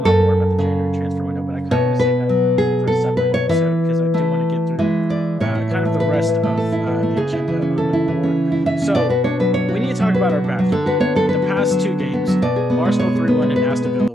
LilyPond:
\new Staff \with { instrumentName = "Nylon-string guitar" } { \time 3/4 \key a \major \tempo 4 = 103 << { a'2~ a'8 r8 | cis''8 b'4 gis'8 a'8 b'16 cis''16 | b'2~ b'8 d''8 | cis''4 b'4 a'4 |
gis'4 a'4 r8 e''8 | d''16 b'16 cis''16 b'16 cis''4 b'4 | a'16 b'16 cis''16 a'16 b'4 r4 | d''4 cis''4 b'4 | } \\ { fis,4 cis2 | b,4 fis2 | e4 <a e'>4 <e gis e'>4 | a,16 e'16 e16 a8 e'16 e16 a8 e'16 e16 a16 |
cis16 e'16 e16 cis'8 e'16 e16 cis'8 e'16 e16 cis'16 | b,16 fis'16 d'16 fis8 fis'16 d'16 fis8 fis'16 d'16 fis16 | d16 fis'16 b16 fis8 fis'16 b16 fis8 fis'16 b16 fis16 | b,16 gis'16 b16 gis8 gis'16 b16 gis8 gis'16 b16 gis16 | } >> }